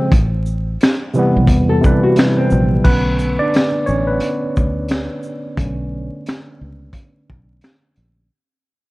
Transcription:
Already playing: C#3 F3 G#3 C4
0.12 A1, kick, closed hi-hat
0.46 shaker
0.81 finger snap, snare, closed hi-hat
1.14 C3 E3 G3, shaker
1.19 B3
1.36 B1
1.47 E2, kick, closed hi-hat
1.69 A4
1.81 C3 E3 G3, kick, shaker
1.86 B4
2.03 F#4
2.16 E4, finger snap, snare, closed hi-hat
2.38 C4
2.50 A#1, shaker
2.84 B1 D3 A3 B3 C#4 B4, kick, crash
3.19 closed hi-hat, shaker
3.39 D4 D5
3.54 finger snap, snare, closed hi-hat
3.86 A1 C#4 C#5, shaker
4.07 B3 B4
4.20 closed hi-hat
4.56 D2, kick, shaker
4.88 finger snap, snare, closed hi-hat
5.23 shaker
5.57 B1 D3 A3 C#4, kick, closed hi-hat
6.26 finger snap, snare, closed hi-hat
6.61 C#2
6.93 kick, closed hi-hat
7.30 B1, kick
7.61 finger snap, snare, closed hi-hat
7.96 A#1, closed hi-hat

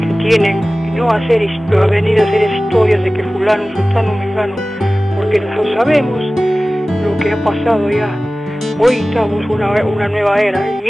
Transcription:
Already playing: A2 E3 D4 E4
0.10 G3
0.40 G4
0.62 E2 E4
0.93 C4
1.16 C4
1.68 G2
1.97 E3
2.19 G4
2.51 B3
2.72 G2 F#4
3.25 B3
3.53 E4
3.75 G2 G4
4.06 G3
4.57 B4
4.80 G2 G4
5.11 E4
5.33 E4
5.63 B3
5.85 B2 D3 A3 D4 F#4
6.14 D3
6.37 F#4
6.67 D4
6.88 F#2 E4
7.19 D4
7.42 A3
7.72 A3
7.92 B2 D4
8.23 D3
8.46 G3
8.61 A3
8.76 G3
8.87 A3
8.99 F#2
9.29 A3
9.52 B2
9.81 A2
10.04 G2
10.35 B3
10.55 D3 G4

